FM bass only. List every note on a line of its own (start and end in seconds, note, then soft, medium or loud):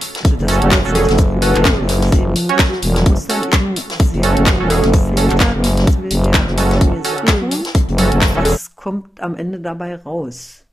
0.38 0.60 F#1 medium
0.62 0.83 F#1 loud
0.85 1.07 E1 medium
1.09 1.53 F#1 loud
1.56 1.77 F#1 medium
1.79 2.11 F#1 loud
2.12 2.34 F#1 loud
2.83 3.04 E1 loud
3.06 3.17 F#1 medium
4.13 4.35 F#1 loud
4.37 4.58 F#1 loud
4.60 4.82 E1 medium
4.84 5.28 F#1 loud
5.31 5.52 F#1 medium
5.54 5.86 F#1 loud
6.11 6.46 F#1 medium
6.48 6.79 F#1 loud
6.81 6.92 F#1 medium
7.88 8.10 F#1 loud
8.12 8.33 F#1 loud
8.35 8.57 E1 loud